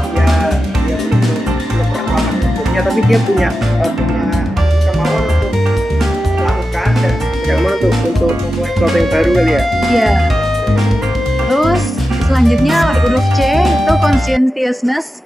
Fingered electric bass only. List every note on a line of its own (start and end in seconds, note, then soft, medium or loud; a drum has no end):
0.17 0.35 D#2 medium
0.51 0.61 C2 medium
0.75 0.93 A#1 loud
1.12 1.30 A#2 medium
1.47 1.57 A#1 medium
1.71 1.89 A1 medium
2.08 2.26 A#1 loud
2.42 2.52 A#1 medium
2.66 2.84 A#1 loud
2.90 muted fingered electric bass stroke soft
3.03 3.21 A#2 medium
3.37 3.47 A#1 medium
3.61 3.79 A1 loud
3.98 4.16 A#1 medium
4.32 4.43 A#1 medium
4.57 4.85 D#2 medium
4.94 5.20 D#3 medium
5.28 5.39 D#2 medium
5.53 5.71 G2 medium
5.90 6.08 D2 medium
6.24 6.43 F2 medium
6.49 6.77 A#1 loud
6.85 7.12 A#2 medium
7.21 7.31 A#1 medium
7.45 7.63 D2 medium
7.82 8.00 A1 medium
8.16 8.34 F#1 medium
8.40 8.68 F#1 medium
8.77 9.03 F#2 medium
9.11 9.21 F#1 medium
9.24 muted fingered electric bass stroke soft
9.35 9.53 A#1 medium
9.72 9.90 F1 medium
10.06 10.25 D#2 medium
10.30 10.59 G#1 medium
10.67 10.94 G#2 medium
11.02 11.13 G#1 medium
11.15 muted fingered electric bass stroke soft
11.26 11.45 C2 medium
11.64 11.82 G1 medium
11.98 12.16 C2 medium
12.21 12.50 D#2 medium
12.58 12.85 D#3 medium
12.93 13.04 D#2 medium
13.17 13.35 G2 medium
13.54 13.73 D2 medium
13.89 14.07 G2 medium
14.13 14.37 A#1 medium